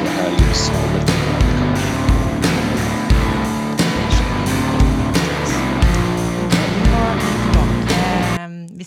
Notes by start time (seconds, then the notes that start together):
0.04 G2 E3, open hi-hat
0.39 D1 D2 A2, kick, open hi-hat
0.73 open hi-hat
1.06 D2 B2, snare, open hi-hat
1.24 D1
1.40 D2 B2, kick, open hi-hat
1.59 G1
1.74 D2 C3, open hi-hat
1.92 D1
2.09 kick, open hi-hat
2.42 D2 B2, snare, open hi-hat
2.75 D1 D2 B2, open hi-hat
3.09 C2 D2 A2, kick, open hi-hat
3.44 open hi-hat
3.78 D2 B2, snare, open hi-hat
3.96 D1
4.12 D2 B2, kick, open hi-hat
4.31 G1
4.46 D2 C3, open hi-hat
4.64 D1
4.80 kick, open hi-hat
4.97 D1
5.14 D2 B2, snare, open hi-hat
5.48 C2 D2 B2, open hi-hat
5.81 A#1 A#2 F3, kick, open hi-hat
6.17 open hi-hat
6.51 A#2 G3, snare, open hi-hat
6.69 A#1
6.84 A#2 G3, kick, open hi-hat
7.02 D2
7.17 A#2 G#3, open hi-hat
7.38 A#1
7.54 kick, open hi-hat
7.87 A#2 G3, snare, open hi-hat
8.20 A#1 A#2 G3, open hi-hat